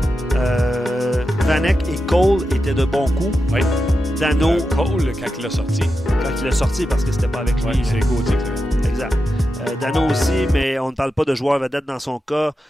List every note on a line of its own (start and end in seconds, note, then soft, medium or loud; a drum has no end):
0.00 0.25 F#1 medium
0.00 1.37 B2 medium
0.00 1.36 G#3 medium
0.00 1.39 G#3 medium
0.00 1.36 B3 medium
0.00 1.37 D#4 medium
0.00 1.37 F#4 medium
0.00 1.38 F#4 medium
0.00 1.43 G#4 medium
0.00 1.42 A#4 medium
0.00 kick loud
0.00 shaker medium
0.18 shaker medium
0.30 0.55 G#1 loud
0.30 cross-stick loud
0.30 shaker medium
0.45 mid tom medium
0.45 shaker medium
0.58 kick loud
0.58 shaker medium
0.73 shaker medium
0.86 cross-stick loud
0.86 shaker loud
1.00 shaker medium
1.13 kick medium
1.13 shaker medium
1.28 cross-stick loud
1.28 mid tom medium
1.28 shaker medium
1.38 1.65 C#2 loud
1.38 6.05 E3 medium
1.38 3.56 G#3 medium
1.38 6.05 B3 medium
1.38 3.57 C#4 medium
1.38 6.05 C#4 medium
1.38 3.57 D#4 medium
1.38 cross-stick loud
1.38 open hi-hat medium
1.38 shaker loud
1.43 3.58 E4 medium
1.43 3.59 B4 medium
1.56 shaker soft
1.68 2.05 C#2 loud
1.68 kick loud
1.68 shaker medium
1.84 shaker medium
1.96 shaker medium
2.11 2.46 C#2 medium
2.11 cross-stick medium
2.11 shaker medium
2.23 kick loud
2.23 shaker medium
2.39 shaker medium
2.51 2.88 C#2 loud
2.51 cross-stick loud
2.51 shaker medium
2.66 mid tom medium
2.66 shaker medium
2.79 kick loud
2.79 shaker medium
2.93 cross-stick medium
2.93 shaker medium
3.06 3.30 B1 medium
3.06 shaker loud
3.21 shaker medium
3.33 3.57 B1 loud
3.33 kick medium
3.33 shaker medium
3.49 mid tom medium
3.49 shaker medium
3.58 3.85 C#2 loud
3.58 5.76 G#3 medium
3.58 5.77 C#4 medium
3.58 5.78 D#4 medium
3.58 cross-stick loud
3.58 open hi-hat medium
3.58 shaker medium
3.63 5.78 E4 medium
3.63 3.70 B4 medium
3.71 5.83 C#5 medium
3.77 shaker soft
3.89 4.25 C#2 loud
3.89 kick loud
3.89 shaker medium
4.05 shaker medium
4.17 shaker medium
4.31 4.66 B1 medium
4.31 shaker medium
4.43 kick loud
4.43 shaker medium
4.59 shaker medium
4.71 4.95 C#2 loud
4.71 cross-stick loud
4.71 shaker loud
4.86 mid tom medium
4.86 shaker medium
4.99 kick loud
4.99 shaker medium
5.14 shaker medium
5.26 cross-stick loud
5.26 shaker loud
5.41 shaker medium
5.53 kick medium
5.53 shaker medium
5.69 mid tom medium
5.69 shaker medium
5.81 6.05 E2 loud
5.81 cross-stick loud
5.81 open hi-hat medium
5.81 shaker loud
5.96 shaker soft
6.06 6.46 G#1 loud
6.06 10.17 B2 medium
6.06 8.24 G#3 medium
6.06 8.24 B3 medium
6.06 8.25 D#4 medium
6.06 10.18 F#4 medium
6.06 10.17 A#4 medium
6.06 kick loud
6.06 shaker medium
6.11 8.26 F#4 medium
6.11 6.18 A4 medium
6.19 8.30 A#4 medium
6.25 shaker medium
6.37 shaker medium
6.51 6.86 G#1 loud
6.51 cross-stick medium
6.51 shaker medium
6.63 kick loud
6.63 shaker medium
6.79 shaker medium
6.91 7.28 G#1 loud
6.91 cross-stick loud
6.91 shaker medium
7.06 mid tom medium
7.06 shaker medium
7.19 kick loud
7.19 shaker medium
7.34 cross-stick medium
7.34 shaker medium
7.46 7.70 F#1 medium
7.46 shaker loud
7.61 shaker medium
7.74 7.98 F#1 loud
7.74 kick medium
7.74 shaker medium
7.89 mid tom loud
7.89 shaker medium
8.01 8.25 G#1 medium
8.01 cross-stick loud
8.01 open hi-hat medium
8.01 shaker loud
8.17 shaker soft
8.26 8.66 G#1 loud
8.26 9.89 G#3 medium
8.26 9.90 B3 medium
8.26 9.91 D#4 medium
8.26 kick loud
8.26 shaker medium
8.31 9.65 F#4 medium
8.31 9.66 G#4 medium
8.45 shaker medium
8.57 shaker medium
8.71 9.06 F#1 medium
8.71 shaker medium
8.83 kick loud
8.83 shaker medium
8.99 shaker medium
9.11 9.35 G#1 loud
9.11 cross-stick loud
9.11 shaker loud
9.26 mid tom medium
9.26 shaker medium
9.39 kick loud
9.39 shaker medium
9.54 shaker medium
9.67 cross-stick loud
9.67 shaker loud
9.81 9.94 C#5 medium
9.81 9.94 A#5 medium
9.81 shaker medium
9.94 10.09 A#4 medium
9.94 10.09 F#5 medium
9.94 kick medium
9.94 shaker medium
10.09 10.36 F#4 medium
10.09 10.36 D#5 medium
10.09 cross-stick loud
10.09 mid tom medium
10.09 shaker medium
10.19 10.45 C#2 loud
10.19 10.63 E3 medium
10.19 10.63 G#3 medium
10.19 10.63 B3 medium
10.19 10.63 C#4 medium
10.19 10.63 D#4 medium
10.19 cross-stick loud
10.19 open hi-hat medium
10.19 shaker loud
10.24 10.63 E4 medium
10.24 10.63 B4 medium
10.37 shaker soft
10.49 10.63 C#2 loud
10.49 kick loud
10.49 shaker medium